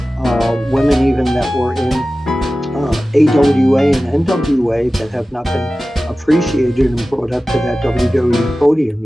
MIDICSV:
0, 0, Header, 1, 5, 480
1, 0, Start_track
1, 0, Tempo, 505902
1, 1332, Time_signature, 4, 2, 24, 8
1, 8219, End_track
2, 0, Start_track
2, 0, Title_t, "Grand piano"
2, 0, Program_c, 0, 0
2, 0, Note_on_c, 0, 76, 80
2, 200, Note_off_c, 0, 76, 0
2, 230, Note_on_c, 0, 56, 60
2, 231, Note_on_c, 0, 58, 62
2, 232, Note_on_c, 0, 61, 63
2, 234, Note_on_c, 0, 64, 69
2, 243, Note_on_c, 0, 75, 80
2, 363, Note_off_c, 0, 56, 0
2, 364, Note_off_c, 0, 58, 0
2, 364, Note_off_c, 0, 61, 0
2, 365, Note_off_c, 0, 64, 0
2, 380, Note_off_c, 0, 75, 0
2, 408, Note_on_c, 0, 73, 78
2, 708, Note_off_c, 0, 73, 0
2, 727, Note_on_c, 0, 75, 88
2, 862, Note_off_c, 0, 75, 0
2, 878, Note_on_c, 0, 78, 86
2, 1182, Note_off_c, 0, 78, 0
2, 1202, Note_on_c, 0, 79, 98
2, 1339, Note_off_c, 0, 79, 0
2, 1369, Note_on_c, 0, 80, 106
2, 1667, Note_off_c, 0, 80, 0
2, 1680, Note_on_c, 0, 79, 85
2, 1818, Note_off_c, 0, 79, 0
2, 1847, Note_on_c, 0, 82, 81
2, 2145, Note_on_c, 0, 54, 77
2, 2146, Note_off_c, 0, 82, 0
2, 2146, Note_on_c, 0, 59, 65
2, 2149, Note_on_c, 0, 64, 65
2, 2152, Note_on_c, 0, 68, 84
2, 2162, Note_on_c, 0, 83, 91
2, 2596, Note_off_c, 0, 83, 0
2, 2743, Note_off_c, 0, 54, 0
2, 2744, Note_off_c, 0, 59, 0
2, 2745, Note_off_c, 0, 64, 0
2, 2747, Note_off_c, 0, 68, 0
2, 3097, Note_on_c, 0, 53, 74
2, 3099, Note_on_c, 0, 58, 69
2, 3100, Note_on_c, 0, 63, 69
2, 3101, Note_on_c, 0, 65, 77
2, 3115, Note_on_c, 0, 78, 97
2, 3235, Note_off_c, 0, 53, 0
2, 3235, Note_off_c, 0, 58, 0
2, 3236, Note_off_c, 0, 63, 0
2, 3237, Note_off_c, 0, 65, 0
2, 3255, Note_off_c, 0, 78, 0
2, 3275, Note_on_c, 0, 79, 100
2, 3579, Note_off_c, 0, 79, 0
2, 3591, Note_on_c, 0, 77, 90
2, 3679, Note_off_c, 0, 77, 0
2, 4059, Note_on_c, 0, 58, 70
2, 4060, Note_on_c, 0, 60, 64
2, 4063, Note_on_c, 0, 64, 60
2, 4066, Note_on_c, 0, 67, 80
2, 4195, Note_off_c, 0, 58, 0
2, 4196, Note_off_c, 0, 60, 0
2, 4197, Note_off_c, 0, 64, 0
2, 4199, Note_off_c, 0, 67, 0
2, 5180, Note_on_c, 0, 79, 99
2, 5181, Note_on_c, 0, 75, 65
2, 5183, Note_on_c, 0, 70, 68
2, 5409, Note_on_c, 0, 76, 66
2, 5426, Note_off_c, 0, 79, 0
2, 5493, Note_off_c, 0, 76, 0
2, 5498, Note_on_c, 0, 77, 70
2, 5643, Note_off_c, 0, 75, 0
2, 5655, Note_off_c, 0, 77, 0
2, 5658, Note_on_c, 0, 75, 74
2, 5730, Note_off_c, 0, 75, 0
2, 5985, Note_on_c, 0, 72, 70
2, 5986, Note_on_c, 0, 53, 59
2, 5988, Note_on_c, 0, 58, 55
2, 5993, Note_on_c, 0, 63, 55
2, 5993, Note_on_c, 0, 68, 77
2, 6098, Note_off_c, 0, 70, 0
2, 6119, Note_off_c, 0, 53, 0
2, 6120, Note_off_c, 0, 58, 0
2, 6122, Note_off_c, 0, 63, 0
2, 6122, Note_off_c, 0, 68, 0
2, 6428, Note_off_c, 0, 72, 0
2, 7090, Note_on_c, 0, 79, 105
2, 7103, Note_on_c, 0, 72, 69
2, 7106, Note_on_c, 0, 73, 73
2, 7419, Note_on_c, 0, 77, 76
2, 7427, Note_off_c, 0, 79, 0
2, 7558, Note_on_c, 0, 75, 81
2, 7577, Note_off_c, 0, 77, 0
2, 7633, Note_off_c, 0, 75, 0
2, 7876, Note_on_c, 0, 71, 64
2, 7901, Note_on_c, 0, 49, 69
2, 7902, Note_on_c, 0, 54, 60
2, 7906, Note_on_c, 0, 59, 64
2, 7907, Note_on_c, 0, 64, 77
2, 7913, Note_on_c, 0, 67, 49
2, 8021, Note_off_c, 0, 72, 0
2, 8022, Note_off_c, 0, 73, 0
2, 8038, Note_off_c, 0, 49, 0
2, 8039, Note_off_c, 0, 54, 0
2, 8041, Note_off_c, 0, 59, 0
2, 8041, Note_off_c, 0, 64, 0
2, 8219, Note_off_c, 0, 67, 0
2, 8219, Note_off_c, 0, 71, 0
2, 8219, End_track
3, 0, Start_track
3, 0, Title_t, "Upright bass"
3, 0, Program_c, 1, 32
3, 0, Note_on_c, 1, 35, 95
3, 362, Note_off_c, 1, 35, 0
3, 377, Note_on_c, 1, 34, 74
3, 840, Note_off_c, 1, 34, 0
3, 858, Note_on_c, 1, 37, 82
3, 1320, Note_off_c, 1, 37, 0
3, 1335, Note_on_c, 1, 41, 82
3, 1798, Note_off_c, 1, 41, 0
3, 1810, Note_on_c, 1, 39, 104
3, 2275, Note_off_c, 1, 39, 0
3, 2289, Note_on_c, 1, 38, 83
3, 2754, Note_off_c, 1, 38, 0
3, 2767, Note_on_c, 1, 45, 92
3, 3234, Note_off_c, 1, 45, 0
3, 3245, Note_on_c, 1, 43, 96
3, 3712, Note_off_c, 1, 43, 0
3, 3725, Note_on_c, 1, 41, 98
3, 4030, Note_off_c, 1, 41, 0
3, 4204, Note_on_c, 1, 36, 86
3, 4672, Note_off_c, 1, 36, 0
3, 4684, Note_on_c, 1, 43, 87
3, 4990, Note_off_c, 1, 43, 0
3, 5166, Note_on_c, 1, 41, 79
3, 5471, Note_off_c, 1, 41, 0
3, 5652, Note_on_c, 1, 39, 91
3, 5954, Note_off_c, 1, 39, 0
3, 6129, Note_on_c, 1, 32, 74
3, 6433, Note_off_c, 1, 32, 0
3, 6610, Note_on_c, 1, 36, 75
3, 7076, Note_off_c, 1, 36, 0
3, 7094, Note_on_c, 1, 34, 81
3, 7558, Note_off_c, 1, 34, 0
3, 7571, Note_on_c, 1, 41, 82
3, 8035, Note_off_c, 1, 41, 0
3, 8041, Note_on_c, 1, 40, 78
3, 8219, Note_off_c, 1, 40, 0
3, 8219, End_track
4, 0, Start_track
4, 0, Title_t, "Muted upright bass strokes"
4, 4044, Note_on_c, 9, 29, 42
4, 4139, Note_off_c, 9, 29, 0
4, 5012, Note_on_c, 9, 29, 45
4, 5107, Note_off_c, 9, 29, 0
4, 5496, Note_on_c, 9, 29, 37
4, 5591, Note_off_c, 9, 29, 0
4, 5973, Note_on_c, 9, 29, 38
4, 6067, Note_off_c, 9, 29, 0
4, 6456, Note_on_c, 9, 29, 35
4, 6551, Note_off_c, 9, 29, 0
4, 8219, End_track
5, 0, Start_track
5, 0, Title_t, "Drums"
5, 231, Note_on_c, 9, 38, 45
5, 326, Note_off_c, 9, 38, 0
5, 379, Note_on_c, 9, 36, 23
5, 381, Note_on_c, 9, 25, 55
5, 381, Note_on_c, 9, 38, 53
5, 474, Note_off_c, 9, 36, 0
5, 476, Note_off_c, 9, 38, 0
5, 858, Note_on_c, 9, 36, 22
5, 858, Note_on_c, 9, 44, 49
5, 862, Note_on_c, 9, 38, 67
5, 952, Note_off_c, 9, 36, 0
5, 953, Note_off_c, 9, 44, 0
5, 956, Note_off_c, 9, 38, 0
5, 1184, Note_on_c, 9, 38, 39
5, 1279, Note_off_c, 9, 38, 0
5, 1336, Note_on_c, 9, 36, 27
5, 1339, Note_off_c, 9, 25, 0
5, 1339, Note_on_c, 9, 25, 51
5, 1339, Note_on_c, 9, 38, 52
5, 1431, Note_off_c, 9, 36, 0
5, 1434, Note_off_c, 9, 38, 0
5, 1665, Note_on_c, 9, 38, 45
5, 1759, Note_off_c, 9, 38, 0
5, 1807, Note_on_c, 9, 44, 60
5, 1811, Note_on_c, 9, 38, 65
5, 1812, Note_on_c, 9, 36, 22
5, 1902, Note_off_c, 9, 44, 0
5, 1906, Note_off_c, 9, 38, 0
5, 1907, Note_off_c, 9, 36, 0
5, 2290, Note_on_c, 9, 36, 23
5, 2291, Note_off_c, 9, 25, 0
5, 2291, Note_on_c, 9, 25, 59
5, 2291, Note_on_c, 9, 38, 48
5, 2385, Note_off_c, 9, 36, 0
5, 2386, Note_off_c, 9, 38, 0
5, 2770, Note_on_c, 9, 44, 65
5, 2771, Note_on_c, 9, 36, 24
5, 2774, Note_on_c, 9, 38, 66
5, 2865, Note_off_c, 9, 44, 0
5, 2866, Note_off_c, 9, 36, 0
5, 2869, Note_off_c, 9, 38, 0
5, 3098, Note_on_c, 9, 38, 40
5, 3193, Note_off_c, 9, 38, 0
5, 3249, Note_on_c, 9, 36, 25
5, 3251, Note_off_c, 9, 25, 0
5, 3251, Note_on_c, 9, 25, 51
5, 3251, Note_on_c, 9, 38, 53
5, 3344, Note_off_c, 9, 36, 0
5, 3345, Note_off_c, 9, 38, 0
5, 3723, Note_on_c, 9, 44, 70
5, 3727, Note_on_c, 9, 38, 73
5, 3728, Note_on_c, 9, 36, 21
5, 3818, Note_off_c, 9, 44, 0
5, 3822, Note_off_c, 9, 38, 0
5, 3823, Note_off_c, 9, 36, 0
5, 4055, Note_on_c, 9, 38, 46
5, 4150, Note_off_c, 9, 38, 0
5, 4206, Note_off_c, 9, 25, 0
5, 4206, Note_on_c, 9, 25, 58
5, 4206, Note_on_c, 9, 38, 53
5, 4208, Note_on_c, 9, 36, 29
5, 4301, Note_off_c, 9, 38, 0
5, 4303, Note_off_c, 9, 36, 0
5, 4682, Note_on_c, 9, 44, 60
5, 4686, Note_on_c, 9, 38, 64
5, 4688, Note_on_c, 9, 36, 19
5, 4777, Note_off_c, 9, 44, 0
5, 4781, Note_off_c, 9, 38, 0
5, 4783, Note_off_c, 9, 36, 0
5, 5170, Note_on_c, 9, 36, 23
5, 5172, Note_off_c, 9, 25, 0
5, 5172, Note_on_c, 9, 25, 53
5, 5172, Note_on_c, 9, 38, 45
5, 5265, Note_off_c, 9, 36, 0
5, 5267, Note_off_c, 9, 38, 0
5, 5497, Note_on_c, 9, 38, 50
5, 5592, Note_off_c, 9, 38, 0
5, 5650, Note_on_c, 9, 44, 50
5, 5652, Note_on_c, 9, 36, 24
5, 5654, Note_on_c, 9, 38, 58
5, 5745, Note_off_c, 9, 44, 0
5, 5747, Note_off_c, 9, 36, 0
5, 5749, Note_off_c, 9, 38, 0
5, 5978, Note_on_c, 9, 38, 36
5, 6073, Note_off_c, 9, 38, 0
5, 6132, Note_on_c, 9, 36, 20
5, 6136, Note_off_c, 9, 25, 0
5, 6136, Note_on_c, 9, 25, 46
5, 6136, Note_on_c, 9, 38, 50
5, 6227, Note_off_c, 9, 36, 0
5, 6231, Note_off_c, 9, 38, 0
5, 6459, Note_on_c, 9, 36, 51
5, 6554, Note_off_c, 9, 36, 0
5, 6612, Note_on_c, 9, 36, 18
5, 6612, Note_on_c, 9, 44, 52
5, 6616, Note_on_c, 9, 38, 53
5, 6707, Note_off_c, 9, 36, 0
5, 6707, Note_off_c, 9, 44, 0
5, 6711, Note_off_c, 9, 38, 0
5, 6942, Note_on_c, 9, 38, 35
5, 7036, Note_off_c, 9, 38, 0
5, 7094, Note_on_c, 9, 36, 19
5, 7096, Note_off_c, 9, 25, 0
5, 7096, Note_on_c, 9, 25, 50
5, 7096, Note_on_c, 9, 38, 44
5, 7188, Note_off_c, 9, 36, 0
5, 7191, Note_off_c, 9, 38, 0
5, 7572, Note_on_c, 9, 44, 51
5, 7573, Note_on_c, 9, 36, 23
5, 7576, Note_on_c, 9, 38, 64
5, 7667, Note_off_c, 9, 36, 0
5, 7667, Note_off_c, 9, 44, 0
5, 7671, Note_off_c, 9, 38, 0
5, 7899, Note_on_c, 9, 51, 62
5, 7902, Note_on_c, 9, 38, 76
5, 7994, Note_off_c, 9, 51, 0
5, 7997, Note_off_c, 9, 38, 0
5, 8055, Note_off_c, 9, 25, 0
5, 8055, Note_on_c, 9, 25, 50
5, 8219, Note_off_c, 9, 25, 0
5, 8219, End_track
0, 0, End_of_file